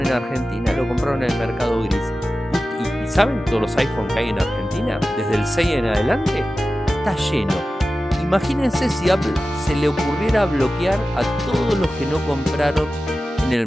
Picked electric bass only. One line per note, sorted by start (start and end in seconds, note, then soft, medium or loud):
0.00 0.12 A#1 medium
0.36 0.62 A#1 medium
0.67 0.92 A#1 medium
0.98 1.23 A1 medium
1.29 1.55 A#1 medium
1.60 1.86 A#1 medium
1.91 2.17 A#1 medium
2.23 2.61 A#1 loud
2.85 3.10 A#1 medium
3.15 3.41 A#1 medium
3.47 3.72 A1 medium
3.77 4.03 A#1 medium
4.09 4.34 A#1 medium
4.40 4.65 G#1 medium
4.71 5.09 G#1 medium
5.33 5.58 G#1 medium
5.64 5.89 G#1 medium
5.95 6.20 G1 medium
6.26 6.51 G#1 medium
6.57 6.82 G#1 medium
6.88 7.13 D2 medium
7.18 7.57 D2 medium
7.81 8.06 D2 medium
8.11 8.37 D2 medium
8.43 8.68 C2 medium
8.74 8.99 D2 medium
9.04 9.30 D2 medium
9.36 9.61 D2 loud
9.67 9.93 D2 medium
9.98 10.23 D2 medium
10.29 10.54 C2 medium
10.59 10.85 A#1 medium
10.91 11.16 A#1 loud
11.22 11.47 A#1 medium
11.53 11.78 A#1 medium
11.84 12.09 D#2 loud
12.15 12.40 D#2 loud
12.46 12.71 D#2 loud
12.77 13.15 D#2 medium
13.39 13.55 D#2 loud